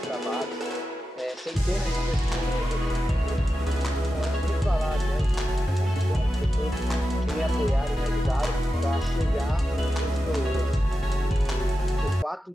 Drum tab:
CC |--------------------------------|x-------------------------------|--------------------------------|--------------------------------|
HH |x---x---x---xxxx----------------|x---x---x---xxxxx---x---x---xx--|x---x---x---xxxxx---x---x---xx--|x---x---x---xxxxx---x---x---xx--|
CP |--------------------------------|----------------x---------------|----------------x-------x-------|----------------x---------------|
SD |o-o-o-o-o-o-o-o---------o-o-o-o-|--------------------------------|--------------------------------|--------------------------------|
BD |o-------o-----------------------|o-----------o-------------------|o-----o-------------------------|o-----------o-------------------|

CC |--------------------------------|--------------------------------|--------------------------------|--------------------------------|
HH |x---x---x---xxxxx---x---x---ox--|x---x---x---xxxxx---x---x---xx--|x---x---x---xxxxx---x---x---xx--|x---x---x---xxxxx---x---x---xx--|
CP |----------------x-------x-------|----------------x---------------|----------------x-------x-------|----------------x---------------|
SD |--------------------------------|--------------------------------|--------------------------------|--------------------------------|
BD |o-----o-------------------------|o-----------o-------------------|o-----o-------------------------|o-----------o-------------------|